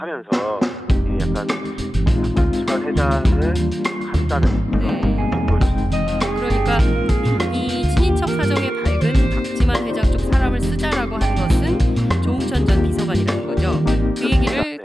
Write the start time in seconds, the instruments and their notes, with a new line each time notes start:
0.32 snare
0.61 snare
0.88 fingered electric bass F1, reed electric piano G#3 C4 D#4 G4, kick, closed hi-hat, muted conga, low conga
1.06 muted conga
1.19 closed hi-hat, high conga
1.35 closed hi-hat
1.48 cross-stick, closed hi-hat
1.64 closed hi-hat, muted conga
1.78 muted fingered electric bass stroke, closed hi-hat, low conga
1.94 fingered electric bass G1, closed hi-hat, high conga
2.06 fingered electric bass A#1, reed electric piano G#3 C4 D#4 F4, kick, closed hi-hat, high conga
2.23 closed hi-hat, muted conga
2.36 fingered electric bass D2, reed electric piano G#3 C4 D#4 F4, kick, closed hi-hat
2.53 closed hi-hat
2.67 cross-stick, closed hi-hat
2.96 fingered electric bass D2, closed hi-hat, high conga, low conga
3.11 closed hi-hat
3.24 fingered electric bass D#2, reed electric piano G3 A#3 D4 E4, kick, closed hi-hat, muted conga, low conga
3.32 reed electric piano F4
3.41 closed hi-hat, muted conga
3.55 closed hi-hat, high conga
3.71 closed hi-hat
3.84 cross-stick, closed hi-hat
4.00 closed hi-hat, muted conga
4.14 fingered electric bass D#2, cross-stick, closed hi-hat, low conga
4.29 closed hi-hat, high conga
4.42 fingered electric bass G#1, reed electric piano G3 A#3 C4 D#4, kick, snare, high conga
4.72 fingered electric bass G1, reed electric piano G#3 A#3 B3 D#4, high tom
4.80 reed electric piano C4
4.89 clean electric guitar G3 C4, high tom
5.02 fingered electric bass G1, clean electric guitar A#3 D#4, mid tom, muted conga
5.18 clean electric guitar D#4 G#4, muted conga
5.31 floor tom, high conga, low conga
5.48 fingered electric bass E1, floor tom
5.61 fingered electric bass F1, reed electric piano G3 C4 D#4 G5, kick, closed hi-hat, low conga
5.67 reed electric piano G#3
5.77 closed hi-hat, muted conga
5.91 alto saxophone D#5, closed hi-hat, high conga
6.08 closed hi-hat
6.20 alto saxophone G#4, cross-stick, closed hi-hat, muted conga
6.36 closed hi-hat, muted conga
6.50 fingered electric bass G1, clean electric guitar D4 G4, closed hi-hat
6.65 closed hi-hat, high conga
6.78 fingered electric bass A#1, reed electric piano G#3 C4 D#4 F4, clean electric guitar A#3 D#4, alto saxophone A#4, kick, closed hi-hat, muted conga, high conga
6.95 clean electric guitar F3 A#3
7.09 fingered electric bass A#1, alto saxophone G#4, kick, closed hi-hat
7.25 fingered electric bass A#2, cross-stick, closed hi-hat
7.38 fingered electric bass F2, alto saxophone F4, cross-stick, closed hi-hat, muted conga
7.54 closed hi-hat, muted conga
7.67 alto saxophone F4, closed hi-hat, low conga
7.83 fingered electric bass D2, closed hi-hat
7.96 fingered electric bass D#2, reed electric piano A#3 D4 F4 G4, alto saxophone G4, kick, closed hi-hat, low conga
8.13 muted conga
8.26 alto saxophone A#4, closed hi-hat, high conga
8.42 fingered electric bass G2, closed hi-hat
8.55 alto saxophone A#4, cross-stick, closed hi-hat
8.85 fingered electric bass D#2, alto saxophone D5, closed hi-hat
9.01 fingered electric bass D#3, alto saxophone C5, closed hi-hat, high conga
9.14 fingered electric bass G#1, reed electric piano A#3 C4 D#4 G4, kick, closed hi-hat, muted conga, high conga
9.31 closed hi-hat
9.44 closed hi-hat
9.60 fingered electric bass D#2, kick, cross-stick, closed hi-hat
9.74 reed electric piano F4 D5, cross-stick, closed hi-hat, muted conga
9.90 reed electric piano D#4 C5, muted conga
10.03 fingered electric bass E1, kick, closed hi-hat, low conga
10.18 reed electric piano C4 G#4, closed hi-hat
10.31 fingered electric bass F1, reed electric piano G#3 C4 D#4 F4, kick, closed hi-hat, muted conga, low conga
10.40 reed electric piano G4
10.49 muted conga
10.62 closed hi-hat, high conga
10.78 closed hi-hat
10.91 cross-stick, closed hi-hat, muted conga
11.07 muted conga
11.21 fingered electric bass G1, clean electric guitar D4 G4, closed hi-hat
11.36 closed hi-hat, high conga
11.49 fingered electric bass A#1, reed electric piano G#3 C4 D#4 F4, clean electric guitar A#3 D#4, kick, closed hi-hat, muted conga, high conga
11.66 clean electric guitar F3 A#3, closed hi-hat, muted conga
11.79 fingered electric bass A#1, kick, closed hi-hat
11.96 fingered electric bass A#2, cross-stick, closed hi-hat
12.10 fingered electric bass F2, cross-stick, closed hi-hat, muted conga
12.25 reed electric piano G3 D#4, muted conga
12.38 reed electric piano A#3 G4, closed hi-hat, low conga
12.54 fingered electric bass D2, reed electric piano C4 G#4, closed hi-hat
12.68 fingered electric bass D#2, reed electric piano A#3 D4 F4 G4, kick, closed hi-hat, muted conga, low conga
12.97 closed hi-hat, high conga
13.14 fingered electric bass G2, closed hi-hat
13.27 reed electric piano F4 D5, cross-stick, closed hi-hat, muted conga
13.43 reed electric piano D4 A#4, muted conga
13.57 fingered electric bass D#2, reed electric piano A#3 G4, cross-stick, open hi-hat
13.72 fingered electric bass D#3, reed electric piano G3 D#4, closed hi-hat, high conga
13.86 fingered electric bass G#1, reed electric piano A#3 C4 D#4 G4, closed hi-hat, high conga
14.16 closed hi-hat
14.32 fingered electric bass D#2, clean electric guitar G3 C4, kick, cross-stick, closed hi-hat
14.46 clean electric guitar A#3 D#4, muted fingered electric bass stroke, cross-stick, closed hi-hat, muted conga